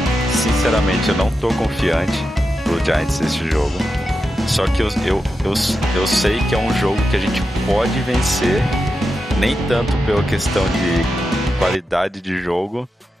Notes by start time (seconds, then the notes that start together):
0.05 B1 B2 F#3 B3 B4, kick, crash
0.19 B1, crash
0.34 D#2, snare, crash
0.47 D2 D3 A3 D4, kick, crash
0.63 D2, crash
0.77 D2, kick, crash
0.91 B1 B2 F#3 B3, snare
1.06 D#2, snare
1.21 C#2, kick, open hi-hat
1.50 C#2 C#4 C#5, snare, open hi-hat
1.64 C#2, kick
1.79 C#2 C#4 C#5, kick, open hi-hat
1.93 C#2, kick
2.08 C#2 E4 E5, snare, open hi-hat
2.14 D#4 D#5
2.36 C#2 E4 E5, kick, open hi-hat
2.58 C#4 C#5
2.66 C#2, snare, open hi-hat
2.78 C#2 D#4 D#5, kick
2.93 C#2 C#4 C#5, kick, open hi-hat
3.09 C#2, kick
3.22 D#2, snare, open hi-hat
3.51 E1, kick, crash
3.79 E1 B3 B4, snare, open hi-hat
3.95 E1, kick
4.06 E1 F#4 F#5, kick, open hi-hat
4.21 E1 E4 E5, kick
4.38 E1, snare, open hi-hat
4.65 E1 C#4 C#5, kick, open hi-hat
4.80 B3 B4
4.96 E1, snare, open hi-hat
5.11 E1, kick
5.25 E1, kick, open hi-hat
5.40 E1, kick
5.54 E1, snare
5.69 snare
5.82 B1 B2 F#3 B3, kick, crash
6.11 B1 B2 F#3 D#4 D#5, snare, open hi-hat
6.26 B1, kick
6.39 B1 B2 F#3 G#4 G#5, kick, open hi-hat
6.43 B3
6.53 B1 F#4 F#5, kick
6.69 B1 B2 F#3, snare, open hi-hat
6.96 B1 B2 F#3 D#4 D#5, kick, open hi-hat
7.00 B3
7.11 C#4 C#5
7.27 B1 B2 F#3, snare, open hi-hat
7.42 B1, kick
7.56 B1 B2 F#3 B3, kick, open hi-hat
7.71 B1, kick
7.85 B1 B2 F#3, snare, open hi-hat
8.14 F#1 F#2 C#3 F#3, kick, crash
8.43 F#1 F#2 C#3 B3 B4, snare, open hi-hat
8.58 F#1, kick
8.72 F#1 F#2 C#3 F#3 F#4 F#5, kick, open hi-hat
8.87 F#1, kick
8.94 C#4 C#5
9.01 F#1 F#2 C#3, snare, open hi-hat
9.16 B3 B4
9.31 F#1 F#2 C#3 F#3 A3 A4, kick, snare
9.46 snare
9.59 F#1 F#2 C#3
9.74 F#1, high tom
9.88 F#1 F#2 C#3 F#3, kick, mid tom
10.04 F#1
10.17 F#1 F#2 C#3, floor tom
10.32 floor tom
10.46 E1 E2 B2 E3, kick, crash
10.60 E1, kick, crash
10.68 kick
10.74 B1 E2 B2 E3 E5, snare, crash
10.89 B1, crash
10.96 kick
11.03 B1 E2 B2 E3 D5, kick, crash
11.18 B4, crash
11.31 C#2 E2 B2 E3 B4, snare, crash
11.45 B1 B2 F#3 B3, kick, crash
11.60 B1 B2 F#3 B3, crash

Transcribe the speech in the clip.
sinceramente, eu não tô confiante pro Giants nesse jogo. Só que eu, eu, eu, eu sei que é um jogo que a gente pode vencer, nem tanto pela questão de qualidade de jogo,